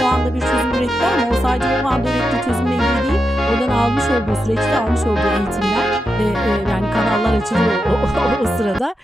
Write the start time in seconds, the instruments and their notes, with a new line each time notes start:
0.00 trumpet G#4
0.11 analog synth bass D#2
0.41 analog synth bass C2, transistor combo organ C4 D#4 G#4, trumpet A#4
0.71 analog synth bass F1, trumpet C5
0.88 trumpet A#4
1.00 transistor combo organ C4 F4 G#4
1.17 trumpet A#4
1.30 analog synth bass C2, trumpet C5
1.46 trumpet G#4
1.60 analog synth bass G#1, transistor combo organ C4 F4 G#4, trumpet F4
1.90 analog synth bass A#1, trumpet C#4
2.05 trumpet D#4
2.19 transistor combo organ C#4 F4 A#4
2.35 trumpet F4
2.49 analog synth bass F2, trumpet F#4
2.65 trumpet G#4
2.79 analog synth bass C#2, transistor combo organ C#4 F4 A#4, trumpet A#4
2.95 trumpet C5
3.09 analog synth bass C#2, trumpet C#5
3.37 transistor combo organ C#4 F4 G#4
3.68 analog synth bass G#1, trumpet G#4
3.97 analog synth bass D#2, transistor combo organ C#4 F4 G#4
4.27 analog synth bass G#1, trumpet C4
4.56 transistor combo organ C4 D#4 G#4
4.73 trumpet F4
4.87 analog synth bass D#2, trumpet F#4
5.03 trumpet G#4
5.16 analog synth bass C2, transistor combo organ C4 D#4 G#4
5.31 trumpet F#4
5.46 analog synth bass F1, trumpet F4
5.61 trumpet G#4
5.75 transistor combo organ C4 F4 G#4
5.91 trumpet G#4
6.06 analog synth bass A#1, trumpet A#4
6.35 analog synth bass C#2, transistor combo organ C#4 F4 A#4
6.65 analog synth bass A#1, trumpet C#4
6.81 trumpet D#4
6.94 transistor combo organ C#4 F4 A#4
7.10 trumpet F4
7.26 analog synth bass C#2
7.40 trumpet G#4
7.52 analog synth bass F2, transistor combo organ C#4 F4 A#4, trumpet A#4 C5
7.69 trumpet A#4
7.83 analog synth bass C#2, trumpet G#4
8.14 transistor combo organ C#4 F4 G#4
8.44 analog synth bass F2, trumpet F4
8.74 analog synth bass G#1, transistor combo organ C#4 F4 G#4